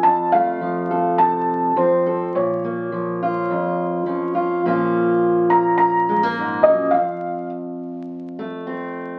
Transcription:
<<
  \new Staff \with { instrumentName = "Felt piano" } { \time 4/4 \key bes \minor \tempo 4 = 104 a''8 f''4. a''4 c''4 | des''2. r4 | r4. bes''8 bes''4. ees''8 | f''4 r2. | }
  \new Staff \with { instrumentName = "Steel-string acoustic guitar" } { \time 4/4 \key bes \minor << { f'8 a4 a'4. c'8 a'8 | r8 bes4 f'4. des'8 f'8 | <f bes des' f'>2~ <f bes des' f'>8 aes16 bes4~ bes16 | r2 r8 a8 c'4 | } \\ { f,4 f4 c4 f4 | bes,4 f4 f,4 f4 | bes,2. aes,8 ges,8 | f,1 | } >> }
>>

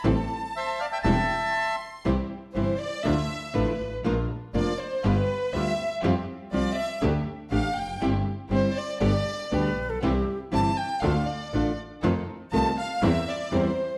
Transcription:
<<
  \new Staff \with { instrumentName = "Bandoneon" } { \time 4/4 \key a \minor \tempo 4 = 120 r4 <c'' e''>8 <d'' f''>16 <e'' g''>16 <e'' a''>4. r8 | \key c \major r1 | r1 | r1 |
r1 | r1 | r1 | }
  \new Staff \with { instrumentName = "Violin section" } { \time 4/4 \key a \minor a''2 g''4 c'''4 | \key c \major r4 c''8 d''8 e''4 b'8. r16 | r4 d''8 c''8 b'4 e''8. r16 | r4 d''8 e''8 r4 f''8 g''8 |
r4 c''8 d''8 d''4. r8 | r4 a''8 g''8 f''8 d''4 r8 | r4 a''8 f''8 e''8 d''8 c''8. r16 | }
  \new Staff \with { instrumentName = "Flute" } { \time 4/4 \key a \minor r1 | \key c \major r1 | r1 | r1 |
r2. b'8. a'16 | g'8. r2. r16 | r1 | }
  \new Staff \with { instrumentName = "String section" } { \time 4/4 \key a \minor <c' g' a'>8 r4. <c' g' a'>8 r4. | \key c \major <c' e' g'>8 r8 <c' e' g'>8 r8 <d' e' f'>8 r8 <d' e' f'>8 r8 | <bes d' f'>8 r8 <bes d' f'>8 r8 <b f' g'>8 r8 <b f' g'>8 r8 | <c' f' g'>8 r8 <c' f' g'>8 r8 <a d' g'>8 r8 <a d' g'>8 r8 |
<c' e' g'>8 r8 <c' e' g'>8 r8 <b d' g'>8 r8 <b d' g'>8 r8 | <c' e' g'>8 r8 <c' e' g'>8 r8 <d' f' a'>8 r8 <d' f' a'>8 r8 | <ees' f' a'>8 r8 <ees' f' a'>8 r8 <c' e' bes'>8 r8 <c' e' bes'>8 r8 | }
  \new Staff \with { instrumentName = "Nylon-string guitar" } { \time 4/4 \key a \minor <e g c' e'>8 r4. <e g c' e'>8 r4. | \key c \major <c e g c' e'>8 r8 <c e g c' e'>8 r8 <d f a d' e'>8 r8 <d f a d' e'>8 r8 | <f bes d' f'>8 r8 <f bes d' f'>8 r8 <g b f'>8 r8 <g b f'>8 r8 | <f g c' f'>8 r8 <f g c' f'>8 r8 <d a d' g'>8 r8 <d a d' g'>8 r8 |
<g c' e'>8 r8 <g c' e'>8 r8 <b, d g b g'>8 r8 <b, d g b g'>8 r8 | <c e g c' e'>8 r8 <c e g c' e'>8 r8 <d a d' f'>8 r8 <d a d' f'>8 r8 | <c ees a c' f'>8 r8 <c ees a c' f'>8 r8 <e g c' e'>8 r8 <e g c' e'>8 r8 | }
  \new Staff \with { instrumentName = "Double bass" } { \clef bass \time 4/4 \key a \minor a,,8 r4. e,,8 r4. | \key c \major c,8 r8 g,,8 r8 d,8 r8 a,,8 aes,,8 | bes,,8 r8 f,,8 r8 g,,8 r8 d,8 r8 | f,8 r8 c,8 r8 d,8 r8 a,,8 f,,8 |
g,,8 r8 g,,8 r8 g,,8 r8 d,8 bes,,8 | c,8 r8 g,,8 r8 d,8 r8 a,,8 r8 | f,8 r8 c,8 r8 e,8 r8 e,8 r8 | }
>>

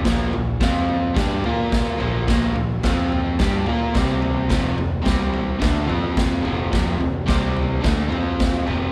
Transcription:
<<
  \new Staff \with { instrumentName = "Overdriven electric guitar" } { \clef bass \time 4/4 \key bes \lydian \tempo 4 = 108 <bes, f bes>8 <bes, f>8 <f c' f'>4 <g d' g'>8 <bes f' bes'>4 <bes, f bes>8 | <bes, f bes>8 <bes, f>8 <f c' f'>4 <g d' g'>8 <bes f' bes'>8 <c g c'>4 | <f, c f>8 <f, c>8 <c g c'>4 <d a d'>8 <f c' f'>4 <f, c f>8 | <f, c f>8 <f, c>8 <c g c'>4 <d a d'>8 <f c' f'>4 <f, c f>8 | }
  \new Staff \with { instrumentName = "Picked electric bass" } { \clef bass \time 4/4 \key bes \lydian bes,,8 bes,,8 f,4 g,8 bes,4 bes,,8 | bes,,8 bes,,8 f,4 g,8 bes,8 c,4 | f,,8 f,,8 c,4 d,8 f,4 f,,8 | f,,8 f,,8 c,4 d,8 f,4 f,,8 | }
  \new DrumStaff \with { instrumentName = "Drums" } \drummode { \time 4/4 <bd sn tomfh>8 tomfh8 <bd sn tomfh>8 tomfh8 <bd sn tomfh>8 tomfh8 <bd sn tomfh>8 tomfh8 | <bd sn tomfh>8 tomfh8 <bd sn tomfh>8 tomfh8 <bd sn tomfh>8 tomfh8 <bd sn tomfh>8 tomfh8 | <bd sn tomfh>8 tomfh8 <bd sn tomfh>8 tomfh8 <bd sn tomfh>8 tomfh8 <bd sn tomfh>8 tomfh8 | <bd sn tomfh>8 tomfh8 <bd sn tomfh>8 tomfh8 <bd sn tomfh>8 tomfh8 <bd sn tomfh>8 tomfh8 | }
>>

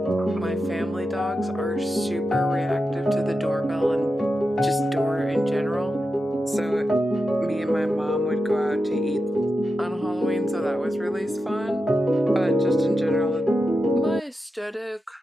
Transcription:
\new Staff \with { instrumentName = "Felt piano" } { \time 6/8 \key cis \dorian \tempo 4. = 52 << { cis''4. fis''8 r4 | fis''8 e''8 dis''8 cis''8 b'8 cis''8 | fis''8 e''8 b'8 cis''4. | dis''8 cis''8 b'8 ais'8 gis'8 ais'8 |
gis'4 <cis' ais'>8 <gis' cis''>4~ <gis' cis''>16 e''16 | <fis' dis''>16 <dis' b'>16 <e' cis''>16 <cis' ais'>16 <dis' b'>8 <cis' ais'>8 <b gis'>8 <cis' ais'>8 | } \\ { <fis, ais'>16 gis16 ais'16 cis'16 gis16 ais'8 gis16 ais'16 cis'16 gis16 ais'16 | cis16 cis'16 gis'16 cis'16 gis16 gis'8 cis'16 gis'16 cis'16 gis16 gis'16 | cis16 cis'16 gis'16 cis'16 gis16 gis'8 cis'16 gis'16 cis'16 gis16 gis'16 | b,16 gis16 gis'16 dis'16 gis16 gis'8 gis8 dis'16 gis16 gis'16 |
b,16 gis16 gis'16 dis'16 gis16 gis'8 gis16 gis'16 dis'16 gis16 gis'16 | cis16 cis'16 gis16 e'16 cis'16 gis8 cis'16 gis16 e'8 gis16 | } >> }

